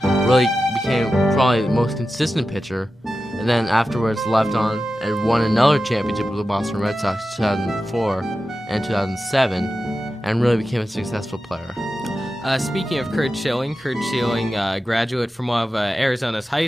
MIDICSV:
0, 0, Header, 1, 5, 480
1, 0, Start_track
1, 0, Tempo, 544959
1, 37, Time_signature, 4, 2, 24, 8
1, 12854, End_track
2, 0, Start_track
2, 0, Title_t, "Violin section"
2, 0, Program_c, 0, 48
2, 0, Note_on_c, 0, 79, 122
2, 1472, Note_off_c, 0, 79, 0
2, 9633, Note_on_c, 0, 82, 64
2, 11524, Note_off_c, 0, 82, 0
2, 11553, Note_on_c, 0, 83, 63
2, 12002, Note_off_c, 0, 83, 0
2, 12033, Note_on_c, 0, 85, 68
2, 12854, Note_off_c, 0, 85, 0
2, 12854, End_track
3, 0, Start_track
3, 0, Title_t, "Bandoneon"
3, 0, Program_c, 1, 23
3, 2695, Note_on_c, 1, 81, 63
3, 3027, Note_off_c, 1, 81, 0
3, 3061, Note_on_c, 1, 79, 56
3, 3302, Note_off_c, 1, 79, 0
3, 3303, Note_on_c, 1, 75, 47
3, 3354, Note_off_c, 1, 75, 0
3, 3424, Note_on_c, 1, 74, 49
3, 3529, Note_off_c, 1, 74, 0
3, 3664, Note_on_c, 1, 72, 52
3, 5531, Note_off_c, 1, 72, 0
3, 5805, Note_on_c, 1, 73, 63
3, 5911, Note_off_c, 1, 73, 0
3, 6038, Note_on_c, 1, 76, 69
3, 6480, Note_off_c, 1, 76, 0
3, 6519, Note_on_c, 1, 79, 66
3, 6737, Note_off_c, 1, 79, 0
3, 6763, Note_on_c, 1, 76, 80
3, 6868, Note_off_c, 1, 76, 0
3, 6992, Note_on_c, 1, 76, 61
3, 7113, Note_off_c, 1, 76, 0
3, 7116, Note_on_c, 1, 78, 51
3, 7168, Note_off_c, 1, 78, 0
3, 7236, Note_on_c, 1, 79, 67
3, 7342, Note_off_c, 1, 79, 0
3, 7476, Note_on_c, 1, 78, 61
3, 8880, Note_off_c, 1, 78, 0
3, 10364, Note_on_c, 1, 82, 70
3, 10697, Note_off_c, 1, 82, 0
3, 10713, Note_on_c, 1, 81, 59
3, 10940, Note_off_c, 1, 81, 0
3, 10956, Note_on_c, 1, 79, 45
3, 11011, Note_off_c, 1, 79, 0
3, 11076, Note_on_c, 1, 77, 59
3, 11319, Note_on_c, 1, 75, 49
3, 11327, Note_off_c, 1, 77, 0
3, 11544, Note_off_c, 1, 75, 0
3, 12285, Note_on_c, 1, 83, 75
3, 12615, Note_off_c, 1, 83, 0
3, 12649, Note_on_c, 1, 81, 63
3, 12753, Note_off_c, 1, 81, 0
3, 12854, End_track
4, 0, Start_track
4, 0, Title_t, "Flute"
4, 0, Program_c, 2, 73
4, 277, Note_on_c, 2, 79, 127
4, 718, Note_off_c, 2, 79, 0
4, 753, Note_on_c, 2, 76, 106
4, 975, Note_off_c, 2, 76, 0
4, 993, Note_on_c, 2, 74, 108
4, 1353, Note_on_c, 2, 72, 86
4, 1366, Note_off_c, 2, 74, 0
4, 1483, Note_on_c, 2, 74, 85
4, 1496, Note_off_c, 2, 72, 0
4, 1964, Note_off_c, 2, 74, 0
4, 12854, End_track
5, 0, Start_track
5, 0, Title_t, "Grand piano"
5, 0, Program_c, 3, 0
5, 28, Note_on_c, 3, 50, 78
5, 29, Note_on_c, 3, 55, 78
5, 30, Note_on_c, 3, 43, 107
5, 31, Note_on_c, 3, 67, 95
5, 32, Note_on_c, 3, 59, 84
5, 33, Note_on_c, 3, 31, 102
5, 232, Note_off_c, 3, 50, 0
5, 232, Note_off_c, 3, 55, 0
5, 233, Note_off_c, 3, 43, 0
5, 233, Note_off_c, 3, 59, 0
5, 233, Note_off_c, 3, 67, 0
5, 234, Note_off_c, 3, 31, 0
5, 739, Note_on_c, 3, 50, 63
5, 740, Note_on_c, 3, 55, 50
5, 741, Note_on_c, 3, 38, 62
5, 741, Note_on_c, 3, 59, 47
5, 743, Note_on_c, 3, 67, 63
5, 946, Note_off_c, 3, 50, 0
5, 946, Note_off_c, 3, 55, 0
5, 947, Note_off_c, 3, 38, 0
5, 947, Note_off_c, 3, 59, 0
5, 948, Note_off_c, 3, 67, 0
5, 986, Note_on_c, 3, 43, 99
5, 986, Note_on_c, 3, 50, 86
5, 988, Note_on_c, 3, 55, 78
5, 989, Note_on_c, 3, 59, 74
5, 990, Note_on_c, 3, 67, 97
5, 991, Note_on_c, 3, 31, 95
5, 1191, Note_off_c, 3, 43, 0
5, 1191, Note_off_c, 3, 50, 0
5, 1192, Note_off_c, 3, 55, 0
5, 1192, Note_off_c, 3, 59, 0
5, 1193, Note_off_c, 3, 31, 0
5, 1193, Note_off_c, 3, 67, 0
5, 1471, Note_on_c, 3, 50, 69
5, 1473, Note_on_c, 3, 38, 63
5, 1474, Note_on_c, 3, 55, 47
5, 1475, Note_on_c, 3, 67, 62
5, 1477, Note_on_c, 3, 59, 48
5, 1678, Note_off_c, 3, 38, 0
5, 1678, Note_off_c, 3, 50, 0
5, 1678, Note_off_c, 3, 55, 0
5, 1679, Note_off_c, 3, 67, 0
5, 1680, Note_off_c, 3, 59, 0
5, 1952, Note_on_c, 3, 50, 45
5, 1953, Note_on_c, 3, 43, 51
5, 1955, Note_on_c, 3, 55, 40
5, 1956, Note_on_c, 3, 31, 54
5, 1956, Note_on_c, 3, 58, 41
5, 1958, Note_on_c, 3, 67, 45
5, 2160, Note_off_c, 3, 43, 0
5, 2160, Note_off_c, 3, 50, 0
5, 2161, Note_off_c, 3, 31, 0
5, 2161, Note_off_c, 3, 55, 0
5, 2162, Note_off_c, 3, 58, 0
5, 2162, Note_off_c, 3, 67, 0
5, 2679, Note_on_c, 3, 38, 50
5, 2679, Note_on_c, 3, 50, 52
5, 2679, Note_on_c, 3, 55, 43
5, 2680, Note_on_c, 3, 58, 40
5, 2685, Note_on_c, 3, 67, 49
5, 2886, Note_off_c, 3, 38, 0
5, 2886, Note_off_c, 3, 50, 0
5, 2886, Note_off_c, 3, 55, 0
5, 2886, Note_off_c, 3, 58, 0
5, 2888, Note_off_c, 3, 67, 0
5, 2925, Note_on_c, 3, 43, 57
5, 2925, Note_on_c, 3, 50, 49
5, 2926, Note_on_c, 3, 55, 43
5, 2926, Note_on_c, 3, 58, 42
5, 2928, Note_on_c, 3, 31, 58
5, 2931, Note_on_c, 3, 67, 54
5, 3129, Note_off_c, 3, 43, 0
5, 3129, Note_off_c, 3, 50, 0
5, 3129, Note_off_c, 3, 55, 0
5, 3130, Note_off_c, 3, 31, 0
5, 3130, Note_off_c, 3, 58, 0
5, 3132, Note_off_c, 3, 67, 0
5, 3399, Note_on_c, 3, 50, 51
5, 3401, Note_on_c, 3, 55, 41
5, 3402, Note_on_c, 3, 58, 46
5, 3403, Note_on_c, 3, 38, 60
5, 3405, Note_on_c, 3, 67, 52
5, 3606, Note_off_c, 3, 50, 0
5, 3607, Note_off_c, 3, 55, 0
5, 3607, Note_off_c, 3, 58, 0
5, 3608, Note_off_c, 3, 38, 0
5, 3608, Note_off_c, 3, 67, 0
5, 3883, Note_on_c, 3, 51, 48
5, 3883, Note_on_c, 3, 56, 44
5, 3884, Note_on_c, 3, 32, 51
5, 3884, Note_on_c, 3, 44, 54
5, 3887, Note_on_c, 3, 60, 44
5, 3887, Note_on_c, 3, 68, 56
5, 4088, Note_off_c, 3, 32, 0
5, 4088, Note_off_c, 3, 44, 0
5, 4088, Note_off_c, 3, 51, 0
5, 4088, Note_off_c, 3, 56, 0
5, 4090, Note_off_c, 3, 60, 0
5, 4090, Note_off_c, 3, 68, 0
5, 4601, Note_on_c, 3, 51, 45
5, 4605, Note_on_c, 3, 56, 43
5, 4606, Note_on_c, 3, 27, 58
5, 4606, Note_on_c, 3, 60, 37
5, 4607, Note_on_c, 3, 39, 49
5, 4608, Note_on_c, 3, 68, 51
5, 4804, Note_off_c, 3, 51, 0
5, 4806, Note_off_c, 3, 56, 0
5, 4807, Note_off_c, 3, 27, 0
5, 4807, Note_off_c, 3, 39, 0
5, 4807, Note_off_c, 3, 60, 0
5, 4807, Note_off_c, 3, 68, 0
5, 4843, Note_on_c, 3, 44, 54
5, 4843, Note_on_c, 3, 51, 51
5, 4845, Note_on_c, 3, 56, 46
5, 4846, Note_on_c, 3, 68, 55
5, 4847, Note_on_c, 3, 60, 49
5, 4848, Note_on_c, 3, 32, 59
5, 5045, Note_off_c, 3, 44, 0
5, 5045, Note_off_c, 3, 51, 0
5, 5045, Note_off_c, 3, 56, 0
5, 5046, Note_off_c, 3, 60, 0
5, 5046, Note_off_c, 3, 68, 0
5, 5047, Note_off_c, 3, 32, 0
5, 5314, Note_on_c, 3, 51, 52
5, 5317, Note_on_c, 3, 27, 59
5, 5317, Note_on_c, 3, 56, 46
5, 5319, Note_on_c, 3, 60, 46
5, 5319, Note_on_c, 3, 68, 54
5, 5320, Note_on_c, 3, 39, 62
5, 5517, Note_off_c, 3, 51, 0
5, 5518, Note_off_c, 3, 27, 0
5, 5519, Note_off_c, 3, 56, 0
5, 5520, Note_off_c, 3, 39, 0
5, 5520, Note_off_c, 3, 60, 0
5, 5520, Note_off_c, 3, 68, 0
5, 5792, Note_on_c, 3, 57, 46
5, 5792, Note_on_c, 3, 61, 48
5, 5793, Note_on_c, 3, 52, 48
5, 5794, Note_on_c, 3, 45, 59
5, 5795, Note_on_c, 3, 33, 63
5, 5796, Note_on_c, 3, 67, 58
5, 5995, Note_off_c, 3, 52, 0
5, 5995, Note_off_c, 3, 57, 0
5, 5995, Note_off_c, 3, 61, 0
5, 5996, Note_off_c, 3, 33, 0
5, 5996, Note_off_c, 3, 45, 0
5, 5997, Note_off_c, 3, 67, 0
5, 6500, Note_on_c, 3, 52, 47
5, 6503, Note_on_c, 3, 57, 48
5, 6503, Note_on_c, 3, 61, 45
5, 6504, Note_on_c, 3, 40, 59
5, 6504, Note_on_c, 3, 67, 57
5, 6506, Note_on_c, 3, 28, 56
5, 6706, Note_off_c, 3, 52, 0
5, 6707, Note_off_c, 3, 57, 0
5, 6707, Note_off_c, 3, 61, 0
5, 6708, Note_off_c, 3, 40, 0
5, 6708, Note_off_c, 3, 67, 0
5, 6709, Note_off_c, 3, 28, 0
5, 6740, Note_on_c, 3, 52, 49
5, 6744, Note_on_c, 3, 45, 64
5, 6746, Note_on_c, 3, 33, 64
5, 6746, Note_on_c, 3, 57, 50
5, 6746, Note_on_c, 3, 61, 50
5, 6749, Note_on_c, 3, 67, 62
5, 6945, Note_off_c, 3, 52, 0
5, 6947, Note_off_c, 3, 45, 0
5, 6948, Note_off_c, 3, 33, 0
5, 6948, Note_off_c, 3, 57, 0
5, 6948, Note_off_c, 3, 61, 0
5, 6950, Note_off_c, 3, 67, 0
5, 7224, Note_on_c, 3, 52, 52
5, 7226, Note_on_c, 3, 61, 49
5, 7227, Note_on_c, 3, 28, 64
5, 7228, Note_on_c, 3, 57, 46
5, 7229, Note_on_c, 3, 40, 59
5, 7229, Note_on_c, 3, 67, 56
5, 7427, Note_off_c, 3, 52, 0
5, 7428, Note_off_c, 3, 28, 0
5, 7428, Note_off_c, 3, 61, 0
5, 7429, Note_off_c, 3, 40, 0
5, 7429, Note_off_c, 3, 57, 0
5, 7429, Note_off_c, 3, 67, 0
5, 7700, Note_on_c, 3, 54, 53
5, 7702, Note_on_c, 3, 57, 49
5, 7703, Note_on_c, 3, 38, 60
5, 7704, Note_on_c, 3, 50, 58
5, 7706, Note_on_c, 3, 62, 46
5, 7707, Note_on_c, 3, 69, 53
5, 7904, Note_off_c, 3, 54, 0
5, 7906, Note_off_c, 3, 38, 0
5, 7906, Note_off_c, 3, 50, 0
5, 7906, Note_off_c, 3, 57, 0
5, 7908, Note_off_c, 3, 62, 0
5, 7908, Note_off_c, 3, 69, 0
5, 8424, Note_on_c, 3, 54, 46
5, 8427, Note_on_c, 3, 57, 41
5, 8429, Note_on_c, 3, 33, 50
5, 8429, Note_on_c, 3, 45, 54
5, 8429, Note_on_c, 3, 69, 54
5, 8432, Note_on_c, 3, 62, 39
5, 8628, Note_off_c, 3, 54, 0
5, 8630, Note_off_c, 3, 57, 0
5, 8631, Note_off_c, 3, 33, 0
5, 8631, Note_off_c, 3, 45, 0
5, 8631, Note_off_c, 3, 69, 0
5, 8632, Note_off_c, 3, 62, 0
5, 8669, Note_on_c, 3, 54, 46
5, 8669, Note_on_c, 3, 62, 44
5, 8671, Note_on_c, 3, 38, 61
5, 8671, Note_on_c, 3, 57, 46
5, 8672, Note_on_c, 3, 50, 59
5, 8675, Note_on_c, 3, 69, 56
5, 8872, Note_off_c, 3, 54, 0
5, 8872, Note_off_c, 3, 62, 0
5, 8873, Note_off_c, 3, 38, 0
5, 8873, Note_off_c, 3, 57, 0
5, 8874, Note_off_c, 3, 50, 0
5, 8875, Note_off_c, 3, 69, 0
5, 9153, Note_on_c, 3, 54, 48
5, 9154, Note_on_c, 3, 57, 48
5, 9155, Note_on_c, 3, 62, 43
5, 9156, Note_on_c, 3, 45, 53
5, 9156, Note_on_c, 3, 69, 49
5, 9157, Note_on_c, 3, 33, 53
5, 9357, Note_off_c, 3, 54, 0
5, 9358, Note_off_c, 3, 57, 0
5, 9358, Note_off_c, 3, 62, 0
5, 9359, Note_off_c, 3, 33, 0
5, 9359, Note_off_c, 3, 45, 0
5, 9359, Note_off_c, 3, 69, 0
5, 9642, Note_on_c, 3, 43, 55
5, 9643, Note_on_c, 3, 53, 46
5, 9643, Note_on_c, 3, 58, 46
5, 9643, Note_on_c, 3, 62, 43
5, 9645, Note_on_c, 3, 31, 56
5, 9645, Note_on_c, 3, 67, 55
5, 9844, Note_off_c, 3, 43, 0
5, 9844, Note_off_c, 3, 53, 0
5, 9844, Note_off_c, 3, 58, 0
5, 9844, Note_off_c, 3, 62, 0
5, 9845, Note_off_c, 3, 31, 0
5, 9845, Note_off_c, 3, 67, 0
5, 10361, Note_on_c, 3, 58, 41
5, 10362, Note_on_c, 3, 53, 51
5, 10363, Note_on_c, 3, 38, 51
5, 10363, Note_on_c, 3, 50, 56
5, 10363, Note_on_c, 3, 62, 48
5, 10367, Note_on_c, 3, 67, 51
5, 10562, Note_off_c, 3, 58, 0
5, 10563, Note_off_c, 3, 38, 0
5, 10563, Note_off_c, 3, 53, 0
5, 10563, Note_off_c, 3, 62, 0
5, 10564, Note_off_c, 3, 50, 0
5, 10565, Note_off_c, 3, 67, 0
5, 10600, Note_on_c, 3, 53, 53
5, 10600, Note_on_c, 3, 58, 48
5, 10602, Note_on_c, 3, 31, 60
5, 10602, Note_on_c, 3, 43, 65
5, 10602, Note_on_c, 3, 62, 46
5, 10603, Note_on_c, 3, 67, 58
5, 10802, Note_off_c, 3, 53, 0
5, 10802, Note_off_c, 3, 58, 0
5, 10803, Note_off_c, 3, 31, 0
5, 10803, Note_off_c, 3, 43, 0
5, 10803, Note_off_c, 3, 62, 0
5, 10804, Note_off_c, 3, 67, 0
5, 11082, Note_on_c, 3, 53, 52
5, 11083, Note_on_c, 3, 58, 47
5, 11085, Note_on_c, 3, 50, 67
5, 11085, Note_on_c, 3, 62, 48
5, 11086, Note_on_c, 3, 67, 54
5, 11087, Note_on_c, 3, 38, 59
5, 11284, Note_off_c, 3, 53, 0
5, 11284, Note_off_c, 3, 58, 0
5, 11285, Note_off_c, 3, 50, 0
5, 11285, Note_off_c, 3, 62, 0
5, 11286, Note_off_c, 3, 38, 0
5, 11286, Note_off_c, 3, 67, 0
5, 11386, Note_on_c, 3, 30, 35
5, 11444, Note_off_c, 3, 30, 0
5, 11448, Note_on_c, 3, 31, 45
5, 11496, Note_on_c, 3, 32, 48
5, 11505, Note_off_c, 3, 31, 0
5, 11558, Note_on_c, 3, 57, 49
5, 11559, Note_off_c, 3, 32, 0
5, 11559, Note_on_c, 3, 52, 50
5, 11560, Note_on_c, 3, 33, 67
5, 11560, Note_on_c, 3, 45, 58
5, 11562, Note_on_c, 3, 61, 46
5, 11564, Note_on_c, 3, 67, 57
5, 11761, Note_off_c, 3, 57, 0
5, 11762, Note_off_c, 3, 33, 0
5, 11762, Note_off_c, 3, 45, 0
5, 11762, Note_off_c, 3, 52, 0
5, 11763, Note_off_c, 3, 61, 0
5, 11764, Note_off_c, 3, 67, 0
5, 12277, Note_on_c, 3, 52, 53
5, 12280, Note_on_c, 3, 57, 48
5, 12283, Note_on_c, 3, 28, 52
5, 12283, Note_on_c, 3, 40, 60
5, 12283, Note_on_c, 3, 61, 42
5, 12284, Note_on_c, 3, 67, 58
5, 12479, Note_off_c, 3, 52, 0
5, 12480, Note_off_c, 3, 57, 0
5, 12481, Note_off_c, 3, 28, 0
5, 12482, Note_off_c, 3, 40, 0
5, 12482, Note_off_c, 3, 61, 0
5, 12482, Note_off_c, 3, 67, 0
5, 12516, Note_on_c, 3, 52, 57
5, 12519, Note_on_c, 3, 45, 69
5, 12519, Note_on_c, 3, 57, 51
5, 12522, Note_on_c, 3, 33, 69
5, 12522, Note_on_c, 3, 61, 52
5, 12522, Note_on_c, 3, 67, 61
5, 12717, Note_off_c, 3, 52, 0
5, 12719, Note_off_c, 3, 45, 0
5, 12719, Note_off_c, 3, 57, 0
5, 12720, Note_off_c, 3, 33, 0
5, 12720, Note_off_c, 3, 61, 0
5, 12720, Note_off_c, 3, 67, 0
5, 12854, End_track
0, 0, End_of_file